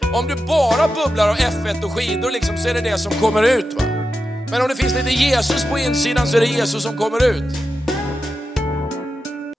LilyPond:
<<
  \new Staff \with { instrumentName = "Hollow-body jazz guitar" } { \time 7/8 \key d \lydian \tempo 4 = 88 b'4 a'4 e'4 fis'8 | e'4 d'4 fis'4. | fis'4 e'8 d'8 cis'4 r8 | r4 gis'4 a'4. | }
  \new Staff \with { instrumentName = "Clean electric guitar" } { \time 7/8 \key d \lydian fis'4 e'8 d'4 e'8 cis'8 | fis'4 e'8 d'4 e'8 cis'8 | cis'4 d'8 d4 cis'8 d'8 | cis'4 d'8 d'4 cis'8 d'8 | }
  \new Staff \with { instrumentName = "Tonewheel organ" } { \time 7/8 \key d \lydian r4 <e a d' fis'>8 r8 <e a d' fis'>8 r4 | r4 <e a d' fis'>8 r8 <e a d' a'>8 r4 | r4 <cis fis b e'>8 r8 <fis b cis' e'>8 r4 | r4 <cis fis b e'>8 r8 <fis b cis' e'>8 r4 | }
  \new Staff \with { instrumentName = "Fingered electric bass" } { \clef bass \time 7/8 \key d \lydian e,4. e,8 e,4. | e,2 a,4. | d,8 d,4. d4. | d,2 d,8 r4 | }
  \new DrumStaff \with { instrumentName = "Drums" } \drummode { \time 7/8 <hh bd>8 hh8 <hh sn>8 hh8 <hh bd>8 hh8 hh8 | <hh bd>8 hh8 <hh sn>8 hh8 <hh bd>8 hh8 hh8 | <cymc bd>8 <hh sn>8 <hh sn>8 hh8 <hh bd>8 hh8 hh8 | <hh bd>8 <hh sn>8 <hh sn>8 <hh sn>8 <hh bd>8 hh8 hh8 | }
>>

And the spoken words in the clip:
Om du bara bubblar av F1 och skidor liksom, så är det det som kommer ut. va? Men om det finns lite Jesus på insidan så är det Jesus som kommer ut.